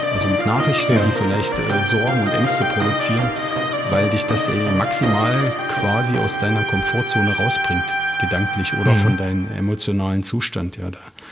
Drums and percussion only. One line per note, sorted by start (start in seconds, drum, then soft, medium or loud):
0.21 frame drum medium
0.58 frame drum medium
0.96 frame drum medium
1.32 frame drum medium
1.51 frame drum soft
1.70 frame drum medium
1.88 frame drum soft
2.07 frame drum loud
2.44 frame drum medium
2.81 frame drum loud
3.01 frame drum soft
3.19 frame drum medium
3.56 frame drum medium
3.92 frame drum medium
4.12 frame drum soft
4.29 frame drum medium
4.66 frame drum medium
5.03 frame drum loud
5.22 frame drum soft
5.76 frame drum medium
6.13 frame drum medium